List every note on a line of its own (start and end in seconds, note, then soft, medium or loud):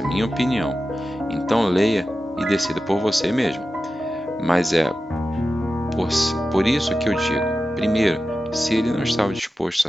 0.04 5.06 C#2 soft
0.04 0.51 B5 soft
0.32 0.79 D#4 soft
0.32 0.79 F5 soft
0.61 1.08 D#5 soft
0.89 1.36 D#4 soft
0.89 1.36 B4 soft
1.19 1.49 C#4 soft
1.19 1.66 F5 soft
1.47 1.95 D#4 soft
1.47 1.95 B5 soft
1.78 2.25 D#5 soft
2.08 2.54 D#4 soft
2.08 2.37 C#5 soft
2.37 2.83 D#5 soft
2.37 5.07 D#6 soft
2.37 5.09 F6 soft
2.43 5.10 G#6 soft
2.43 5.12 B6 soft
2.65 3.09 D#4 soft
2.65 3.09 B5 soft
2.93 3.37 D#5 soft
3.20 3.63 D#4 soft
3.20 3.63 B4 soft
3.44 3.89 F5 soft
3.73 4.17 D#4 soft
3.73 4.18 B5 soft
4.00 4.45 D#5 soft
4.27 4.73 D#4 soft
4.27 4.73 B4 soft
4.56 5.00 F5 soft
4.84 5.11 D#4 soft
4.84 5.11 B5 soft
5.10 9.39 D#2 soft
5.37 5.76 A#2 soft
5.61 6.01 A#3 soft
5.88 6.28 D#4 soft
6.12 6.52 G4 soft
6.37 6.77 D5 soft
6.63 7.01 A#4 soft
6.87 7.24 D#5 medium
7.12 7.48 A#4 soft
7.12 9.39 A#5 soft
7.12 9.39 D#6 soft
7.18 9.39 G6 soft
7.18 9.39 D7 soft
7.36 7.71 D#5 soft
7.58 7.93 A#4 soft
7.82 8.17 D#5 soft
8.03 8.40 A#4 soft
8.28 8.65 D5 soft
8.52 8.89 D#4 soft
8.76 9.13 A#3 soft
8.99 9.37 A#2 soft
9.22 9.39 A#3 soft